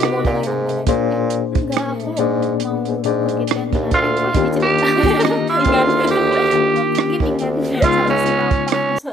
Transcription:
Already playing: C3 C4 D#4 G4 A#4 C5 D5 D#5
0.00 cross-stick, closed hi-hat
0.25 A#2, kick, closed hi-hat
0.43 G#2, closed hi-hat
0.69 closed hi-hat
0.87 A#2 A#3 C#4 G#4 C5, kick, closed hi-hat
0.94 D4
1.30 closed hi-hat
1.55 kick, closed hi-hat
1.72 closed hi-hat
1.77 cross-stick
2.00 closed hi-hat
2.17 G#2 A#2 A#3 D4 G#4 D5, closed hi-hat
2.42 closed hi-hat
2.60 closed hi-hat
2.85 G#2, closed hi-hat
3.04 G#2 A#2 A#3 D4 G#4 D5, closed hi-hat
3.29 closed hi-hat
3.47 cross-stick, closed hi-hat
3.73 D#2, kick, closed hi-hat
3.91 D2 F4, kick, closed hi-hat
4.17 closed hi-hat
4.34 D#2 D#3 A#3 D4 F4 G4, kick, closed hi-hat
4.60 G4, closed hi-hat
4.78 closed hi-hat
5.03 D#3 A#3 D4 F4 G4, kick, closed hi-hat
5.20 D#4, closed hi-hat
5.25 cross-stick
5.47 F4, closed hi-hat
5.64 D2 A#3 D4 D#4 F4 A#4, kick, closed hi-hat
5.90 closed hi-hat
6.07 G4, closed hi-hat
6.32 closed hi-hat
6.51 D#3 A#3 D4 F4 G4, closed hi-hat
6.76 closed hi-hat
6.95 cross-stick, closed hi-hat
7.20 D#2, kick
7.39 D2, closed hi-hat
7.64 closed hi-hat
7.82 C#2 C#3 G#3 B3 D#4 F4, kick, closed hi-hat
8.07 C#4, closed hi-hat
8.26 closed hi-hat
8.51 kick, closed hi-hat
8.68 closed hi-hat
8.72 C#4, cross-stick

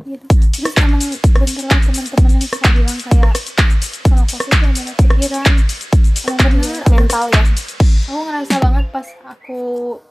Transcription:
0.30 kick, closed hi-hat, cabasa
0.42 closed hi-hat, cabasa
0.54 open hi-hat, ride, cabasa
0.65 cross-stick, closed hi-hat, cabasa
0.77 kick, clap, closed hi-hat, cabasa
0.89 closed hi-hat
1.01 open hi-hat, ride, cabasa
1.12 closed hi-hat, cabasa
1.24 kick, closed hi-hat, cabasa
1.36 cross-stick, closed hi-hat
1.47 open hi-hat, ride, cabasa
1.59 closed hi-hat, cabasa
1.71 kick, clap, closed hi-hat, cabasa
1.82 closed hi-hat, cabasa
1.94 open hi-hat, ride, cabasa
2.06 closed hi-hat, cabasa
2.17 kick, closed hi-hat, cabasa
2.29 closed hi-hat, cabasa
2.41 open hi-hat, ride, cabasa
2.53 cross-stick, closed hi-hat, cabasa
2.64 kick, clap, closed hi-hat, cabasa
2.76 closed hi-hat
2.88 open hi-hat, ride, cabasa
2.99 closed hi-hat, cabasa
3.11 kick, closed hi-hat, cabasa
3.23 cross-stick, closed hi-hat
3.35 cross-stick, open hi-hat, ride, cabasa
3.47 closed hi-hat, cabasa
3.58 kick, clap, closed hi-hat, cabasa
3.70 closed hi-hat, cabasa
3.82 open hi-hat, ride, cabasa
3.93 closed hi-hat, cabasa
4.05 kick, closed hi-hat, cabasa
4.17 closed hi-hat, cabasa
4.29 open hi-hat, ride, cabasa
4.40 cross-stick, closed hi-hat, cabasa
4.52 kick, clap, closed hi-hat, cabasa
4.64 closed hi-hat
4.75 open hi-hat, ride, cabasa
4.87 closed hi-hat, cabasa
4.99 kick, closed hi-hat, cabasa
5.10 cross-stick, closed hi-hat
5.22 open hi-hat, ride, cabasa
5.34 closed hi-hat, cabasa
5.46 kick, clap, closed hi-hat, cabasa
5.58 closed hi-hat, cabasa
5.69 open hi-hat, ride, cabasa
5.81 closed hi-hat, cabasa
5.93 kick, closed hi-hat, cabasa
6.04 closed hi-hat, cabasa
6.16 open hi-hat, ride, cabasa
6.28 cross-stick, closed hi-hat, cabasa
6.39 kick, clap, closed hi-hat, cabasa
6.51 closed hi-hat
6.63 open hi-hat, ride, cabasa
6.75 closed hi-hat, cabasa
6.86 kick, closed hi-hat, cabasa
6.98 cross-stick, closed hi-hat
7.10 cross-stick, open hi-hat, ride, cabasa
7.22 closed hi-hat, cabasa
7.33 kick, clap, closed hi-hat, cabasa
7.45 closed hi-hat, cabasa
7.57 open hi-hat, ride, cabasa
7.68 closed hi-hat, cabasa
7.80 kick, crash
8.50 snare
8.62 kick

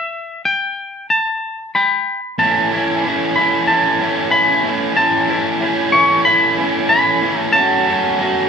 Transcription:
Already playing: E5
0.45 G5
1.10 A5
1.75 G5 B5
2.38 A2 E3 A3 C#4 E4 A5
2.71 A2 E3 A3 C#4 E4
3.03 A2 E3 A3 C#4 E4
3.36 A2 E3 A3 C#4 E4 B5
3.67 A2 E3 A3 C#4 E4 A5
4.00 A2 E3 A3 C#4 E4
4.31 A2 E3 A3 C#4 E4 B5
4.64 A2 E3 A3 C#4 E4
4.96 A2 E3 A3 C#4 E4 A5
5.29 A2 E3 A3 C#4 E4
5.61 A2 E3 A3 C#4 E4
5.92 A2 E3 A3 C#4 E4 C#6
6.25 A2 E3 A3 C#4 E4 B5
6.58 A2 E3 A3 C#4 E4
6.89 A2 E3 A3 C#4 E4 B5
7.22 A2 E3 A3 C#4 E4
7.40 A5
7.53 F#3 A3 C#4 F#4 A5
7.86 F#3 A3 C#4 F#4
8.19 F#3 A3 C#4 F#4

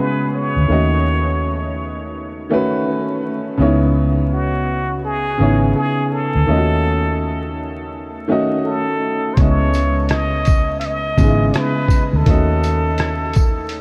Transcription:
Already playing: C#3 G#3 B3 E4 F#4
0.00 B4
0.34 C#5
0.56 D2
0.68 D#2 D#3 A3 C#4 F#4 D#5
2.49 D#3 A3 C#4 F#4
2.54 B4
3.57 C#2 C#3 B3 D#4 E4
3.62 C#5
4.33 F#4
5.04 G#4
5.38 G#1 C#3 B3 D#4 E4
5.42 C#5
5.75 G#4
6.12 A4
6.35 D2
6.46 D#2 D#3 A3 C#4 F4
6.51 D#5
6.56 F#4
8.28 D#3 A3 C#4 F#4
8.32 D#5
8.66 A4
9.34 C#2 C#3 C5, kick, closed hi-hat
9.38 G#3 B3 E4 C#5 D#5
9.74 closed hi-hat, tambourine
10.09 D#5, cross-stick, closed hi-hat
10.45 kick, closed hi-hat, tambourine
10.79 E5, closed hi-hat
10.85 D#5
11.17 G#1 C#3 G#3 B3 D#4, kick, closed hi-hat, tambourine
11.22 G#4
11.27 E4
11.54 cross-stick, closed hi-hat
11.58 B4
11.89 kick, closed hi-hat, tambourine
12.13 D2 A4
12.26 D#2 D#3 A3 C#4 F#4, kick, closed hi-hat
12.30 D#5
12.63 closed hi-hat, tambourine
12.98 cross-stick, closed hi-hat
13.33 kick, closed hi-hat, tambourine
13.69 closed hi-hat

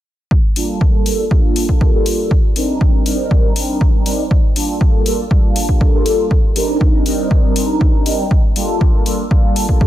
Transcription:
0.31 kick
0.56 G3 A#3 D4 F4 A4, open hi-hat
0.81 kick
1.06 G3 A#3 D4 F4 A4, open hi-hat
1.31 G3 A#3 D4 F4 A4, kick
1.56 open hi-hat
1.69 G3 A#3 D4 F4 A4, kick
1.81 kick
1.94 G3 A#3 D4 F4 A4
2.06 open hi-hat
2.31 kick
2.56 G3 C4 D4 D#4 A#4, open hi-hat
2.81 kick
3.06 G3 C4 D4 D#4 A#4, open hi-hat
3.31 kick
3.56 G3 C4 D4 D#4 A#4, open hi-hat
3.81 kick
4.06 G3 C4 D4 D#4 A#4, open hi-hat
4.31 kick
4.56 G3 A#3 D4 F4 A4, open hi-hat
4.81 kick
5.06 G3 A#3 D4 F4 A4, open hi-hat
5.31 G3 A#3 D4 F4 A4, kick
5.56 open hi-hat
5.68 G3 A#3 D4 A4, kick
5.81 kick
5.93 G3 A#3 D4 F4 A4
6.06 open hi-hat
6.31 kick
6.55 G3 C4 D4 D#4 A#4, open hi-hat
6.81 kick
7.06 G3 C4 D4 D#4 A#4, open hi-hat
7.31 kick
7.56 G3 C4 D4 D#4 A#4, open hi-hat
7.81 kick
8.06 G3 C4 D4 D#4 A#4, open hi-hat
8.31 kick
8.56 G3 A#3 D4 F4 A4, open hi-hat
8.81 kick
9.06 G3 A#3 D4 F4 A4, open hi-hat
9.31 G3 A#3 D4 F4 A4, kick
9.56 open hi-hat
9.68 G3 A#3 D4 F4 A4, kick
9.81 kick

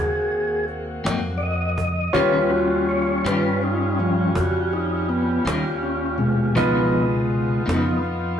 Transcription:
Already playing: D#2 A#3 C4 F#4 G#4 A#4 D#5
0.31 cajon slap
0.68 cajon slap
1.04 F2 G#2 F#3 A#3 C4, cajon slap
1.38 D5, cajon slap
1.43 D#5
1.78 cajon bass
2.13 D#2 D#3 G3 C#4 F4 G4 B4 C#5, cajon bass
2.17 F4
2.50 F#4, cajon slap
2.88 C#5, cajon slap
2.90 cajon slap
3.24 G2 D#3 G3 C#4 F4 B4, cajon slap
3.61 D#4, cajon slap
3.98 F3 G3 C#4, cajon slap
4.35 F2 F#4 G4, cajon bass
4.72 D#4, cajon slap
5.09 B3, cajon slap
5.45 D#2 D#3 G3 C#4 F4, cajon slap
5.83 C#4, cajon slap
6.18 B2 G#3, cajon slap
6.55 C#2 C#3 F3 B3 D#4 F4 B4 D#5, cajon bass
6.93 cajon slap
7.30 cajon slap
7.66 F2 C#3 F3 B3 D#4, cajon slap
8.04 cajon slap

